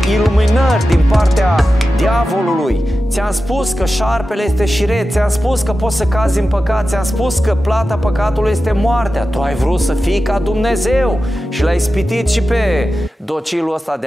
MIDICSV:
0, 0, Header, 1, 6, 480
1, 0, Start_track
1, 0, Key_signature, 6, "major"
1, 0, Tempo, 444444
1, 995, Time_signature, 4, 2, 24, 8
1, 14129, End_track
2, 0, Start_track
2, 0, Title_t, "Synth pluck"
2, 0, Program_c, 0, 84
2, 0, Note_on_c, 0, 61, 91
2, 0, Note_on_c, 0, 68, 79
2, 0, Note_on_c, 0, 73, 88
2, 262, Note_off_c, 0, 73, 0
2, 275, Note_on_c, 0, 73, 88
2, 513, Note_off_c, 0, 61, 0
2, 753, Note_on_c, 0, 82, 90
2, 991, Note_off_c, 0, 68, 0
2, 993, Note_off_c, 0, 82, 0
2, 995, Note_off_c, 0, 73, 0
2, 999, Note_on_c, 0, 61, 95
2, 1234, Note_on_c, 0, 73, 75
2, 1481, Note_on_c, 0, 68, 79
2, 1696, Note_off_c, 0, 73, 0
2, 1709, Note_on_c, 0, 73, 105
2, 2181, Note_off_c, 0, 73, 0
2, 2194, Note_on_c, 0, 73, 85
2, 2437, Note_off_c, 0, 61, 0
2, 2674, Note_on_c, 0, 83, 89
2, 2913, Note_on_c, 0, 61, 90
2, 2914, Note_off_c, 0, 73, 0
2, 2914, Note_off_c, 0, 83, 0
2, 2918, Note_off_c, 0, 68, 0
2, 3157, Note_on_c, 0, 77, 77
2, 3396, Note_on_c, 0, 66, 69
2, 3622, Note_off_c, 0, 77, 0
2, 3635, Note_on_c, 0, 77, 92
2, 4099, Note_off_c, 0, 77, 0
2, 4112, Note_on_c, 0, 77, 79
2, 4354, Note_off_c, 0, 61, 0
2, 4595, Note_on_c, 0, 82, 83
2, 4833, Note_off_c, 0, 77, 0
2, 4835, Note_off_c, 0, 66, 0
2, 4835, Note_off_c, 0, 82, 0
2, 4839, Note_on_c, 0, 63, 91
2, 5074, Note_on_c, 0, 75, 82
2, 5314, Note_on_c, 0, 68, 72
2, 5547, Note_off_c, 0, 75, 0
2, 5560, Note_on_c, 0, 75, 101
2, 6025, Note_off_c, 0, 75, 0
2, 6038, Note_on_c, 0, 75, 79
2, 6277, Note_off_c, 0, 63, 0
2, 6511, Note_on_c, 0, 83, 82
2, 6752, Note_on_c, 0, 61, 86
2, 6753, Note_off_c, 0, 83, 0
2, 6754, Note_off_c, 0, 68, 0
2, 6756, Note_off_c, 0, 75, 0
2, 6993, Note_on_c, 0, 73, 83
2, 7228, Note_on_c, 0, 68, 76
2, 7454, Note_off_c, 0, 73, 0
2, 7467, Note_on_c, 0, 73, 88
2, 7942, Note_off_c, 0, 73, 0
2, 7955, Note_on_c, 0, 73, 88
2, 8193, Note_off_c, 0, 61, 0
2, 8431, Note_on_c, 0, 82, 88
2, 8671, Note_off_c, 0, 68, 0
2, 8673, Note_off_c, 0, 82, 0
2, 8675, Note_off_c, 0, 73, 0
2, 8677, Note_on_c, 0, 61, 90
2, 8912, Note_on_c, 0, 73, 78
2, 9161, Note_on_c, 0, 68, 82
2, 9376, Note_off_c, 0, 73, 0
2, 9389, Note_on_c, 0, 73, 100
2, 9862, Note_off_c, 0, 73, 0
2, 9875, Note_on_c, 0, 73, 80
2, 10116, Note_off_c, 0, 61, 0
2, 10353, Note_on_c, 0, 83, 85
2, 10593, Note_on_c, 0, 61, 87
2, 10594, Note_off_c, 0, 83, 0
2, 10595, Note_off_c, 0, 73, 0
2, 10598, Note_off_c, 0, 68, 0
2, 10837, Note_on_c, 0, 77, 81
2, 11076, Note_on_c, 0, 66, 69
2, 11304, Note_off_c, 0, 77, 0
2, 11317, Note_on_c, 0, 77, 93
2, 11781, Note_off_c, 0, 77, 0
2, 11794, Note_on_c, 0, 77, 78
2, 12034, Note_off_c, 0, 61, 0
2, 12274, Note_on_c, 0, 82, 81
2, 12514, Note_off_c, 0, 77, 0
2, 12514, Note_off_c, 0, 82, 0
2, 12515, Note_off_c, 0, 66, 0
2, 12519, Note_on_c, 0, 63, 91
2, 12754, Note_on_c, 0, 75, 80
2, 12995, Note_on_c, 0, 68, 74
2, 13227, Note_off_c, 0, 75, 0
2, 13240, Note_on_c, 0, 75, 96
2, 13705, Note_off_c, 0, 75, 0
2, 13718, Note_on_c, 0, 75, 79
2, 13957, Note_off_c, 0, 63, 0
2, 14129, Note_off_c, 0, 68, 0
2, 14129, Note_off_c, 0, 75, 0
2, 14129, End_track
3, 0, Start_track
3, 0, Title_t, "Clean electric guitar"
3, 0, Program_c, 1, 27
3, 2915, Note_on_c, 1, 70, 84
3, 3831, Note_off_c, 1, 70, 0
3, 3877, Note_on_c, 1, 66, 92
3, 4327, Note_off_c, 1, 66, 0
3, 4841, Note_on_c, 1, 68, 95
3, 6714, Note_off_c, 1, 68, 0
3, 6753, Note_on_c, 1, 73, 98
3, 7671, Note_off_c, 1, 73, 0
3, 7709, Note_on_c, 1, 70, 71
3, 8163, Note_off_c, 1, 70, 0
3, 8669, Note_on_c, 1, 71, 99
3, 9589, Note_off_c, 1, 71, 0
3, 10595, Note_on_c, 1, 70, 81
3, 11512, Note_off_c, 1, 70, 0
3, 11558, Note_on_c, 1, 66, 89
3, 12007, Note_off_c, 1, 66, 0
3, 12520, Note_on_c, 1, 68, 96
3, 14129, Note_off_c, 1, 68, 0
3, 14129, End_track
4, 0, Start_track
4, 0, Title_t, "Ambient pad"
4, 0, Program_c, 2, 92
4, 0, Note_on_c, 2, 49, 76
4, 0, Note_on_c, 2, 53, 72
4, 0, Note_on_c, 2, 56, 68
4, 0, Note_on_c, 2, 58, 70
4, 0, Note_on_c, 2, 65, 87
4, 956, Note_off_c, 2, 56, 0
4, 976, Note_off_c, 2, 53, 0
4, 976, Note_off_c, 2, 58, 0
4, 976, Note_off_c, 2, 65, 0
4, 995, Note_on_c, 2, 57, 72
4, 996, Note_on_c, 2, 56, 72
4, 996, Note_on_c, 2, 59, 72
4, 996, Note_on_c, 2, 64, 86
4, 2877, Note_off_c, 2, 49, 0
4, 2896, Note_off_c, 2, 56, 0
4, 2896, Note_off_c, 2, 57, 0
4, 2896, Note_off_c, 2, 59, 0
4, 2896, Note_off_c, 2, 64, 0
4, 2915, Note_on_c, 2, 54, 68
4, 2915, Note_on_c, 2, 77, 82
4, 2916, Note_on_c, 2, 49, 73
4, 2916, Note_on_c, 2, 58, 68
4, 4816, Note_off_c, 2, 49, 0
4, 4816, Note_off_c, 2, 58, 0
4, 4816, Note_off_c, 2, 77, 0
4, 4834, Note_on_c, 2, 51, 74
4, 4834, Note_on_c, 2, 56, 72
4, 4834, Note_on_c, 2, 59, 70
4, 4835, Note_on_c, 2, 66, 84
4, 6717, Note_off_c, 2, 54, 0
4, 6735, Note_off_c, 2, 51, 0
4, 6735, Note_off_c, 2, 59, 0
4, 6735, Note_off_c, 2, 66, 0
4, 6753, Note_on_c, 2, 49, 77
4, 6753, Note_on_c, 2, 53, 67
4, 6753, Note_on_c, 2, 58, 69
4, 6753, Note_on_c, 2, 65, 82
4, 8654, Note_off_c, 2, 58, 0
4, 8655, Note_off_c, 2, 53, 0
4, 8655, Note_off_c, 2, 65, 0
4, 8673, Note_on_c, 2, 57, 70
4, 8673, Note_on_c, 2, 64, 82
4, 8674, Note_on_c, 2, 59, 69
4, 10551, Note_off_c, 2, 56, 0
4, 10555, Note_off_c, 2, 49, 0
4, 10575, Note_off_c, 2, 57, 0
4, 10575, Note_off_c, 2, 59, 0
4, 10575, Note_off_c, 2, 64, 0
4, 10593, Note_on_c, 2, 54, 67
4, 10593, Note_on_c, 2, 58, 70
4, 10593, Note_on_c, 2, 77, 80
4, 10594, Note_on_c, 2, 49, 75
4, 12495, Note_off_c, 2, 49, 0
4, 12495, Note_off_c, 2, 58, 0
4, 12495, Note_off_c, 2, 77, 0
4, 12514, Note_on_c, 2, 51, 76
4, 12514, Note_on_c, 2, 56, 66
4, 12514, Note_on_c, 2, 59, 68
4, 12514, Note_on_c, 2, 66, 83
4, 14129, Note_off_c, 2, 51, 0
4, 14129, Note_off_c, 2, 54, 0
4, 14129, Note_off_c, 2, 56, 0
4, 14129, Note_off_c, 2, 59, 0
4, 14129, Note_off_c, 2, 66, 0
4, 14129, End_track
5, 0, Start_track
5, 0, Title_t, "808-style bass"
5, 0, Program_c, 3, 38
5, 0, Note_on_c, 3, 34, 109
5, 235, Note_off_c, 3, 34, 0
5, 277, Note_on_c, 3, 37, 108
5, 754, Note_on_c, 3, 46, 94
5, 770, Note_off_c, 3, 37, 0
5, 874, Note_on_c, 3, 37, 96
5, 891, Note_off_c, 3, 46, 0
5, 988, Note_off_c, 3, 37, 0
5, 995, Note_on_c, 3, 33, 111
5, 1225, Note_off_c, 3, 33, 0
5, 1233, Note_on_c, 3, 33, 109
5, 1594, Note_on_c, 3, 45, 98
5, 1610, Note_off_c, 3, 33, 0
5, 1708, Note_off_c, 3, 45, 0
5, 1713, Note_on_c, 3, 33, 101
5, 2405, Note_off_c, 3, 33, 0
5, 2914, Note_on_c, 3, 30, 107
5, 3145, Note_off_c, 3, 30, 0
5, 3153, Note_on_c, 3, 30, 104
5, 4075, Note_off_c, 3, 30, 0
5, 4112, Note_on_c, 3, 30, 102
5, 4353, Note_on_c, 3, 34, 100
5, 4369, Note_off_c, 3, 30, 0
5, 4473, Note_on_c, 3, 30, 89
5, 4489, Note_off_c, 3, 34, 0
5, 4588, Note_off_c, 3, 30, 0
5, 4834, Note_on_c, 3, 35, 104
5, 5312, Note_on_c, 3, 47, 98
5, 5329, Note_off_c, 3, 35, 0
5, 5541, Note_off_c, 3, 47, 0
5, 5553, Note_on_c, 3, 35, 101
5, 6476, Note_off_c, 3, 35, 0
5, 6513, Note_on_c, 3, 35, 98
5, 6744, Note_off_c, 3, 35, 0
5, 6752, Note_on_c, 3, 34, 104
5, 6984, Note_off_c, 3, 34, 0
5, 6992, Note_on_c, 3, 34, 104
5, 7915, Note_off_c, 3, 34, 0
5, 7953, Note_on_c, 3, 37, 102
5, 8434, Note_on_c, 3, 46, 93
5, 8450, Note_off_c, 3, 37, 0
5, 8553, Note_on_c, 3, 37, 97
5, 8569, Note_off_c, 3, 46, 0
5, 8668, Note_off_c, 3, 37, 0
5, 8672, Note_on_c, 3, 33, 99
5, 9154, Note_on_c, 3, 40, 95
5, 9170, Note_off_c, 3, 33, 0
5, 9382, Note_off_c, 3, 40, 0
5, 9393, Note_on_c, 3, 33, 96
5, 10315, Note_off_c, 3, 33, 0
5, 10352, Note_on_c, 3, 33, 98
5, 10584, Note_off_c, 3, 33, 0
5, 10593, Note_on_c, 3, 30, 110
5, 10824, Note_off_c, 3, 30, 0
5, 10833, Note_on_c, 3, 30, 106
5, 11755, Note_off_c, 3, 30, 0
5, 11794, Note_on_c, 3, 30, 98
5, 12034, Note_on_c, 3, 34, 96
5, 12051, Note_off_c, 3, 30, 0
5, 12155, Note_on_c, 3, 30, 91
5, 12171, Note_off_c, 3, 34, 0
5, 12268, Note_off_c, 3, 30, 0
5, 12515, Note_on_c, 3, 35, 104
5, 12995, Note_on_c, 3, 47, 96
5, 13011, Note_off_c, 3, 35, 0
5, 13223, Note_off_c, 3, 47, 0
5, 13235, Note_on_c, 3, 35, 98
5, 14129, Note_off_c, 3, 35, 0
5, 14129, End_track
6, 0, Start_track
6, 0, Title_t, "Drums"
6, 36, Note_on_c, 9, 26, 106
6, 36, Note_on_c, 9, 42, 64
6, 144, Note_off_c, 9, 26, 0
6, 144, Note_off_c, 9, 42, 0
6, 277, Note_on_c, 9, 36, 98
6, 385, Note_off_c, 9, 36, 0
6, 515, Note_on_c, 9, 42, 77
6, 623, Note_off_c, 9, 42, 0
6, 755, Note_on_c, 9, 42, 51
6, 863, Note_off_c, 9, 42, 0
6, 874, Note_on_c, 9, 42, 81
6, 982, Note_off_c, 9, 42, 0
6, 995, Note_on_c, 9, 36, 109
6, 995, Note_on_c, 9, 42, 71
6, 1103, Note_off_c, 9, 36, 0
6, 1103, Note_off_c, 9, 42, 0
6, 1233, Note_on_c, 9, 36, 96
6, 1234, Note_on_c, 9, 42, 56
6, 1295, Note_off_c, 9, 42, 0
6, 1295, Note_on_c, 9, 42, 55
6, 1341, Note_off_c, 9, 36, 0
6, 1355, Note_off_c, 9, 42, 0
6, 1355, Note_on_c, 9, 42, 57
6, 1415, Note_off_c, 9, 42, 0
6, 1415, Note_on_c, 9, 42, 54
6, 1477, Note_off_c, 9, 42, 0
6, 1477, Note_on_c, 9, 42, 78
6, 1585, Note_off_c, 9, 42, 0
6, 1713, Note_on_c, 9, 36, 95
6, 1713, Note_on_c, 9, 46, 56
6, 1720, Note_on_c, 9, 37, 98
6, 1821, Note_off_c, 9, 36, 0
6, 1821, Note_off_c, 9, 46, 0
6, 1828, Note_off_c, 9, 37, 0
6, 1956, Note_on_c, 9, 26, 106
6, 1957, Note_on_c, 9, 42, 66
6, 2064, Note_off_c, 9, 26, 0
6, 2065, Note_off_c, 9, 42, 0
6, 14129, End_track
0, 0, End_of_file